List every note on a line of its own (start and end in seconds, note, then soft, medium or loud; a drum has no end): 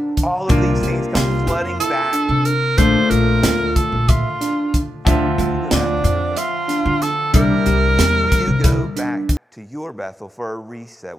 0.00 0.45 D3 medium
0.00 0.13 A#3 medium
0.00 0.46 A#3 medium
0.00 0.46 C4 medium
0.00 0.14 D4 medium
0.00 0.23 D4 medium
0.00 0.47 A4 medium
0.17 kick medium
0.17 closed hi-hat medium
0.48 0.80 C2 medium
0.48 2.73 C3 medium
0.48 2.74 A#3 medium
0.48 2.85 A#3 medium
0.48 2.74 D4 medium
0.48 0.69 D4 medium
0.48 2.75 F4 medium
0.48 kick loud
0.48 closed hi-hat medium
0.82 0.97 C2 medium
0.82 1.02 G4 medium
0.82 closed hi-hat soft
1.15 1.45 C2 medium
1.15 1.77 F4 medium
1.15 1.54 G4 medium
1.15 snare loud
1.15 closed hi-hat medium
1.47 1.77 F2 medium
1.47 closed hi-hat medium
1.80 1.99 E4 medium
1.80 2.47 A4 loud
1.80 closed hi-hat medium
2.13 2.52 D4 medium
2.13 closed hi-hat medium
2.29 2.74 C3 medium
2.45 2.79 A#4 loud
2.45 closed hi-hat medium
2.77 2.93 A#1 medium
2.77 5.02 A#2 medium
2.77 5.02 F3 medium
2.77 5.13 A3 loud
2.77 2.98 D4 medium
2.77 5.03 D4 medium
2.77 5.03 F4 medium
2.77 3.12 C5 loud
2.77 kick loud
2.77 closed hi-hat medium
3.10 3.40 A#1 medium
3.10 3.30 F4 medium
3.10 3.77 A#4 medium
3.10 closed hi-hat medium
3.43 3.73 D2 medium
3.43 3.81 F4 medium
3.43 snare loud
3.43 closed hi-hat medium
3.76 4.11 A4 medium
3.76 kick medium
3.76 closed hi-hat medium
3.92 4.22 A#1 medium
4.09 4.82 F4 medium
4.09 4.28 E5 medium
4.09 kick loud
4.09 closed hi-hat medium
4.41 4.79 D4 medium
4.41 snare soft
4.41 closed hi-hat medium
4.74 kick medium
4.74 closed hi-hat medium
5.05 5.36 D2 loud
5.05 7.29 D3 medium
5.05 7.41 F3 medium
5.05 7.30 C4 medium
5.05 5.26 D4 medium
5.05 7.31 F4 medium
5.05 7.30 E5 medium
5.05 kick loud
5.05 closed hi-hat medium
5.38 5.53 D2 medium
5.38 5.58 F4 medium
5.38 closed hi-hat medium
5.71 6.01 D2 medium
5.71 6.40 D4 medium
5.71 6.09 F4 medium
5.71 snare loud
5.71 closed hi-hat medium
6.04 6.33 F2 medium
6.04 closed hi-hat medium
6.36 7.04 F4 medium
6.36 6.56 E5 medium
6.36 snare soft
6.36 closed hi-hat medium
6.68 7.07 D4 medium
6.68 snare soft
6.68 closed hi-hat medium
6.86 7.30 D3 medium
7.02 7.34 A4 loud
7.02 snare soft
7.02 closed hi-hat medium
7.33 7.49 C2 medium
7.33 9.37 C3 medium
7.33 9.25 G3 medium
7.33 9.37 A#3 medium
7.33 7.53 D4 medium
7.33 9.37 D4 medium
7.33 9.37 E4 medium
7.33 9.25 A#4 loud
7.33 kick loud
7.33 closed hi-hat medium
7.66 7.96 C2 medium
7.66 7.85 G4 medium
7.66 closed hi-hat soft
7.99 8.28 E2 medium
7.99 8.37 G4 medium
7.99 snare loud
7.99 closed hi-hat medium
8.32 kick medium
8.32 snare soft
8.32 closed hi-hat medium
8.48 8.77 C2 medium
8.64 8.83 E4 medium
8.64 kick loud
8.64 snare soft
8.64 closed hi-hat medium
8.96 9.35 D4 medium
8.96 closed hi-hat medium
9.29 kick medium
9.29 closed hi-hat medium